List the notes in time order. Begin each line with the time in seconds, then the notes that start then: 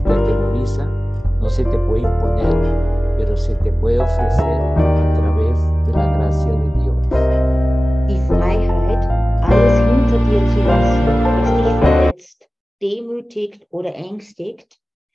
0.05 G1 G3 D4 F4
0.10 A4
0.16 A#4
1.24 F1
1.45 C5
1.65 F4 D5
2.03 D#1 A4 F5
2.24 F4 D5
2.41 E1 E3 D4 G4 A#4
2.49 G#4
3.60 E1
4.00 B4 E5 G#5
4.19 A#4 F#5 G#5
4.38 D2 G#4 E5 A#5
4.59 F#4 D5
4.76 D#2 D#3 D#4 F#4 D5
4.85 G4
5.93 D2 G3 D#4 G4 F5
6.74 B1
7.11 C2 C3 C4 A#4 D#5
8.29 F1 F3 C4 A4
8.33 D#5
8.69 A5
8.89 G5
9.09 A1 F5
9.47 A#1 A#2 G3 A#3 D4 C5 D5
10.65 A#2 G3 C5 F5
11.07 A4 F5
11.25 C5 A5
11.46 A#4 G5
11.65 A4 F5
11.81 D2 D3 C4 D#4 F#4
11.86 D#5